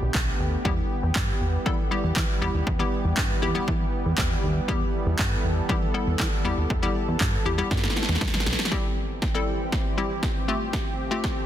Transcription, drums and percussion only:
0.15 kick loud
0.15 clap loud
0.65 kick loud
1.16 kick loud
1.16 clap loud
1.66 kick loud
2.16 kick loud
2.16 clap loud
2.67 kick loud
3.17 kick loud
3.17 clap loud
3.68 kick loud
4.18 kick loud
4.18 clap loud
4.69 kick loud
5.19 kick loud
5.19 clap loud
5.69 kick loud
6.20 kick loud
6.20 clap loud
6.70 kick loud
7.21 kick loud
7.21 clap loud
7.71 kick loud
7.71 snare medium
7.77 snare soft
7.84 snare medium
7.90 snare medium
7.96 snare medium
8.03 snare medium
8.09 snare medium
8.15 snare medium
8.21 kick loud
8.21 snare medium
8.28 snare medium
8.34 snare medium
8.40 snare medium
8.46 snare medium
8.53 snare medium
8.59 snare loud
8.65 snare medium
8.72 kick loud
8.72 snare medium
9.22 kick loud
9.22 snare medium
9.72 kick loud
9.72 snare medium
10.23 kick loud
10.23 snare medium
10.73 kick loud
10.73 snare medium
11.24 kick loud
11.24 snare medium

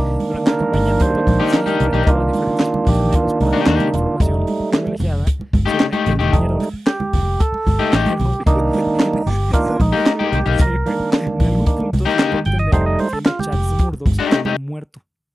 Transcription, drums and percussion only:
0.07 muted conga soft
0.20 open hi-hat medium
0.20 high conga medium
0.47 snare loud
0.47 clap medium
0.47 closed hi-hat medium
0.47 muted conga soft
0.60 high conga medium
0.60 low conga medium
0.73 open hi-hat medium
0.73 low conga medium
1.00 kick loud
1.00 closed hi-hat loud
1.00 muted conga soft
1.15 muted conga soft
1.27 kick medium
1.27 open hi-hat medium
1.27 high conga loud
1.53 snare loud
1.53 clap medium
1.53 closed hi-hat medium
1.53 muted conga soft
1.66 closed hi-hat medium
1.66 high conga medium
1.80 closed hi-hat medium
1.80 low conga medium
1.94 closed hi-hat soft
2.07 kick loud
2.07 closed hi-hat medium
2.07 muted conga soft
2.33 open hi-hat medium
2.33 high conga medium
2.60 snare medium
2.60 clap medium
2.60 closed hi-hat medium
2.60 muted conga soft
2.74 high conga medium
2.74 low conga medium
2.87 kick medium
2.87 open hi-hat medium
2.87 low conga medium
3.13 kick medium
3.13 closed hi-hat loud
3.13 muted conga soft
3.41 open hi-hat medium
3.41 high conga loud
3.66 snare loud
3.66 clap loud
3.66 closed hi-hat medium
3.66 muted conga soft
3.80 closed hi-hat soft
3.80 muted conga soft
3.80 high conga medium
3.94 closed hi-hat medium
3.94 low conga medium
4.20 kick loud
4.20 closed hi-hat medium
4.20 muted conga soft
4.34 muted conga soft
4.47 open hi-hat medium
4.47 high conga medium
4.74 snare loud
4.74 clap medium
4.74 closed hi-hat medium
4.74 muted conga soft
4.87 muted conga soft
4.87 high conga medium
4.87 low conga medium
5.00 open hi-hat medium
5.00 low conga medium
5.27 kick medium
5.27 closed hi-hat loud
5.41 muted conga soft
5.53 kick medium
5.53 open hi-hat medium
5.53 high conga medium
5.80 snare loud
5.80 clap loud
5.80 closed hi-hat loud
5.93 closed hi-hat medium
5.93 muted conga soft
5.93 high conga medium
6.06 closed hi-hat medium
6.06 low conga medium
6.20 closed hi-hat soft
6.33 kick loud
6.33 closed hi-hat medium
6.60 open hi-hat medium
6.60 high conga medium
6.87 snare loud
6.87 clap medium
6.87 closed hi-hat medium
7.00 muted conga soft
7.00 high conga medium
7.00 low conga medium
7.13 kick medium
7.13 open hi-hat medium
7.13 low conga medium
7.40 kick loud
7.40 closed hi-hat medium
7.40 muted conga soft
7.54 muted conga soft
7.67 kick medium
7.67 open hi-hat medium
7.67 high conga medium
7.80 high conga soft
7.93 snare loud
7.93 clap medium
7.93 closed hi-hat medium
8.06 closed hi-hat medium
8.06 muted conga soft
8.06 high conga loud
8.19 open hi-hat medium
8.19 low conga medium
8.33 closed hi-hat soft
8.47 kick loud
8.47 closed hi-hat medium
8.47 muted conga soft
8.73 open hi-hat medium
8.73 high conga medium
9.00 snare loud
9.00 clap medium
9.00 closed hi-hat medium
9.00 muted conga soft
9.13 muted conga soft
9.13 high conga medium
9.13 low conga medium
9.27 open hi-hat medium
9.27 low conga medium
9.53 kick loud
9.53 closed hi-hat loud
9.53 muted conga soft
9.68 muted conga soft
9.80 kick medium
9.80 open hi-hat medium
9.80 high conga loud
10.06 snare loud
10.06 clap medium
10.06 closed hi-hat loud
10.06 muted conga soft
10.21 high conga medium
10.33 closed hi-hat medium
10.33 low conga medium
10.46 closed hi-hat soft
10.59 kick loud
10.59 closed hi-hat medium
10.59 muted conga soft
10.86 open hi-hat medium
10.86 high conga medium
11.13 snare loud
11.13 clap medium
11.13 closed hi-hat medium
11.27 high conga medium
11.27 low conga medium
11.40 kick medium
11.40 open hi-hat medium
11.40 low conga medium
11.66 kick loud
11.66 closed hi-hat loud
11.66 muted conga soft
11.80 muted conga soft
11.93 open hi-hat medium
11.93 high conga loud
12.19 snare loud
12.19 clap loud
12.19 closed hi-hat loud
12.19 muted conga soft
12.32 muted conga soft
12.32 high conga medium
12.45 closed hi-hat medium
12.45 low conga medium
12.59 closed hi-hat soft
12.72 kick loud
12.72 closed hi-hat medium
12.72 muted conga soft
12.99 open hi-hat medium
12.99 high conga medium
13.26 snare loud
13.26 clap medium
13.26 closed hi-hat medium
13.26 muted conga soft
13.39 high conga medium
13.39 low conga medium
13.52 open hi-hat medium
13.52 low conga medium
13.79 kick loud
13.79 closed hi-hat medium
13.79 muted conga soft
13.93 muted conga soft
14.06 kick medium
14.06 open hi-hat medium
14.06 high conga medium
14.32 snare loud
14.32 clap medium
14.32 closed hi-hat loud
14.32 muted conga soft
14.45 muted conga soft
14.45 high conga medium

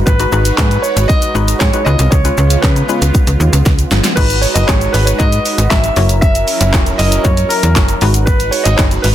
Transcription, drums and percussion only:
0.07 kick loud
0.07 shaker medium
0.20 closed hi-hat soft
0.20 shaker soft
0.32 shaker soft
0.45 closed hi-hat medium
0.45 shaker medium
0.58 kick loud
0.58 snare medium
0.58 clap loud
0.58 shaker medium
0.71 closed hi-hat soft
0.71 shaker soft
0.84 shaker medium
0.97 closed hi-hat medium
0.97 shaker medium
1.09 kick loud
1.09 shaker medium
1.22 closed hi-hat medium
1.22 shaker medium
1.35 shaker medium
1.48 closed hi-hat medium
1.48 shaker medium
1.60 kick loud
1.60 snare medium
1.60 clap loud
1.60 shaker medium
1.73 closed hi-hat medium
1.73 shaker medium
1.86 shaker soft
1.99 closed hi-hat medium
1.99 shaker medium
2.12 kick loud
2.12 shaker medium
2.25 closed hi-hat medium
2.25 shaker soft
2.37 shaker soft
2.50 closed hi-hat medium
2.50 shaker medium
2.63 kick loud
2.63 snare medium
2.63 clap loud
2.63 shaker medium
2.76 closed hi-hat soft
2.76 shaker soft
2.89 shaker medium
3.02 closed hi-hat medium
3.02 shaker medium
3.14 kick loud
3.14 shaker medium
3.27 closed hi-hat medium
3.27 shaker medium
3.40 shaker medium
3.53 closed hi-hat medium
3.53 shaker medium
3.66 kick loud
3.66 snare medium
3.66 shaker medium
3.79 closed hi-hat medium
3.79 shaker medium
3.91 snare medium
3.91 shaker medium
4.04 snare medium
4.04 closed hi-hat medium
4.04 shaker medium
4.17 kick loud
4.17 crash loud
4.17 shaker medium
4.30 closed hi-hat medium
4.30 shaker medium
4.43 open hi-hat medium
4.43 shaker soft
4.56 closed hi-hat medium
4.56 shaker medium
4.69 kick loud
4.69 snare medium
4.69 clap loud
4.69 shaker medium
4.81 closed hi-hat soft
4.81 shaker soft
4.94 open hi-hat medium
4.94 shaker medium
5.07 closed hi-hat medium
5.07 shaker medium
5.20 kick loud
5.20 shaker medium
5.32 closed hi-hat medium
5.32 shaker medium
5.45 open hi-hat medium
5.45 shaker medium
5.58 closed hi-hat medium
5.58 shaker medium
5.71 kick loud
5.71 snare medium
5.71 clap loud
5.71 shaker medium
5.84 closed hi-hat medium
5.84 shaker medium
5.96 open hi-hat medium
5.96 shaker soft
6.09 closed hi-hat medium
6.09 shaker medium
6.22 kick loud
6.22 shaker medium
6.35 closed hi-hat medium
6.35 shaker medium
6.48 open hi-hat medium
6.48 shaker soft
6.61 closed hi-hat medium
6.61 shaker medium
6.74 kick loud
6.74 snare medium
6.74 clap loud
6.74 shaker medium
6.86 closed hi-hat soft
6.86 shaker soft
6.99 open hi-hat medium
6.99 shaker medium
7.12 closed hi-hat medium
7.12 shaker medium
7.25 kick loud
7.25 shaker medium
7.37 closed hi-hat medium
7.37 shaker medium
7.50 open hi-hat medium
7.50 shaker medium
7.63 closed hi-hat medium
7.63 shaker medium
7.75 kick loud
7.75 snare medium
7.75 clap loud
7.75 shaker medium
7.88 closed hi-hat medium
7.88 shaker medium
8.01 open hi-hat medium
8.01 shaker soft
8.14 closed hi-hat medium
8.14 shaker medium
8.27 kick loud
8.27 shaker medium
8.40 closed hi-hat medium
8.40 shaker soft
8.52 open hi-hat medium
8.52 shaker soft
8.65 closed hi-hat medium
8.65 shaker medium
8.79 kick loud
8.79 snare medium
8.79 clap loud
8.79 shaker medium
8.91 closed hi-hat soft
8.91 shaker soft
9.04 open hi-hat medium
9.04 shaker medium

